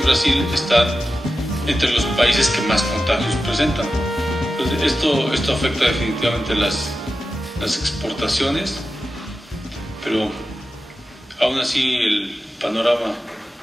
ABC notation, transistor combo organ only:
X:1
M:4/4
L:1/16
Q:1/4=123
K:Bbmix
V:1 name="Transistor combo organ"
z3 [G,B,DF]2 z2 [G,B,DF]2 z3 [G,B,DF]2 z2 | [A,CDF]2 z3 [A,CDF]2 z3 [A,CDF]2 z2 [A,CDG]2 | z3 [G,B,DF]2 z2 [G,B,DF]2 z3 [G,B,DF]2 z2 | z2 [c_d] f d B A B A F _D2 B,4- |
B,8 z8 | z2 [de] f e B A B A F E2 [E,A,]4- | [E,A,]8 z8 |]
V:2 name="Transistor combo organ" clef=bass
z16 | z16 | z16 | [D,A,C]8 [D,A,C]2 z6 |
z6 [D,A,C]6 z4 | [D,G,B,C]6 z2 [D,G,B,C]2 z6 | z2 [D,G,B,C]2 z12 |]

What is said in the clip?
Brasil están entre los países que más contagios presentan. Entonces, esto, esto afecta definitivamente las, las exportaciones, pero aún así el panorama